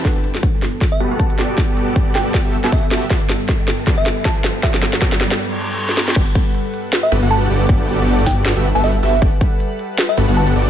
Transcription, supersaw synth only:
X:1
M:4/4
L:1/16
Q:"Swing 16ths" 1/4=157
K:G
V:1 name="Supersaw synth"
[B,FGd] z8 z [B,FGAB] [B,FGAf]3 [B,FGAd]2 | [B,FGAd]8 [B,FGAd] [B,FGAe] z [B,FGAe] z2 [B,FGAe] z | [B,FGAd] z6 z [B,FGAd] z6 z | [B,FGAd] z3 [B,FGAd] z8 z3 |
[B,FGAd] z8 z [B,FGAB] [B,FGAf]3 [B,FGAd]2 | [FA]8 [B,FGAd] [B,FGAe] z [B,FGAe] [B,FGAe] z [B,FGAe] z | [B,FGAd] z8 z [B,FGAB] [B,FGAf]3 [B,FGAd]2 |]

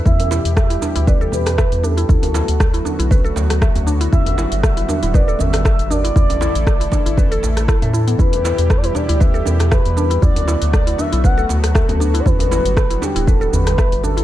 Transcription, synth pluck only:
X:1
M:4/4
L:1/16
Q:"Swing 16ths" 1/4=118
K:Em
V:1 name="Synth pluck"
E z E z2 E D E B A z2 e z D E | E z E z2 E D E B A z2 e z D E | E z E z2 E D E B A z2 e z D E | E z E z2 E D E B A z2 E e E B, |
E z E z2 E D E B A z2 e z D E | E z E z2 E D E B A z2 e z D E | E z E z2 E D E B A z2 e z D E |]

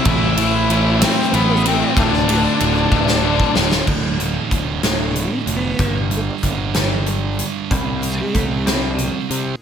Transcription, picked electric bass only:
X:1
M:6/8
L:1/8
Q:3/8=63
K:Gmix
V:1 name="Picked electric bass" clef=bass
A,,,4 A,,,2 | D,,,2 D,,, D,,,2 D,,, | D,,,2 D,,,3 F,,, | G,,,2 G,,,4 |
C,,2 C,,3 C, |]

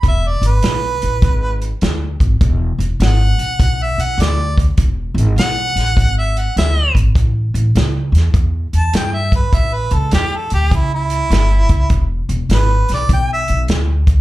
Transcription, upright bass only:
X:1
M:4/4
L:1/8
Q:"Swing" 1/4=101
K:Emix
V:1 name="Upright bass" clef=bass
E,,, G,,, B,,, A,,, G,,,2 D,, G,,, | E,,, E,,, G,,, B,,, B,,, B,,, D,,2 | E,,, G,,, B,,, A,,, G,,,2 D,, G,,, | A,,, A,,, C,, E,, E,, E,, =G,,2 |
A,,, C,, E,, D,, C,,2 =G,,, C,, | E,,, E,,, G,,, B,,, B,,, B,,, D,,2 |]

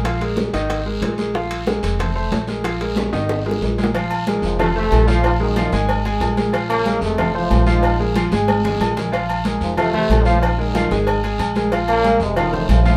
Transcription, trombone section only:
X:1
M:4/4
L:1/8
Q:1/4=185
K:Abmix
V:1 name="Trombone section" clef=bass
z8 | z8 | z8 | z3 [A,,F,] [C,=A,] [C,A,]2 [=A,,F,] |
[A,,F,] [G,,E,]4 z3 | z [D,B,]2 [C,=A,]2 [=A,,F,]2 [_A,,F,]- | [A,,F,]2 z6 | z3 [A,,F,] [C,=A,] [C,A,]2 [=A,,F,] |
[A,,F,] [G,,E,]4 z3 | z [D,B,]2 [C,A,] [=A,,E,]2 [A,,F,]2 |]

